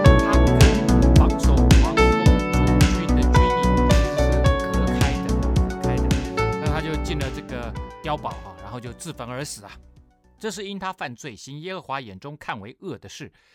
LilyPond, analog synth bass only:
\new Staff \with { instrumentName = "Analog synth bass" } { \clef bass \time 4/4 \key b \minor \tempo 4 = 109 b,,16 r16 b,,16 b,,16 b,,16 r16 b,,16 b,,16 b,,16 r16 b,,16 b,,16 a,,16 r16 b,,16 r16 | b,,16 r16 b,,16 b,,16 b,,16 r16 b,,16 b,,16 b,,16 r16 b,,16 b,,16 a,,16 r16 b,,8~ | b,,16 r16 b,,16 b,,16 b,,16 r16 b,,16 b,,16 b,,16 r16 b,,16 b,,16 b,,16 r16 a,,16 r16 | b,,16 r16 b,,16 b,,16 b,,16 r16 b,,16 b,,16 b,,16 r16 b,,16 b,,16 a,,16 r16 b,,16 r16 |
b,,16 r16 b,,16 b,,16 b,,16 r16 b,,16 b,,16 b,,16 r16 b,,16 b,,16 a,,16 r16 b,,16 r16 | }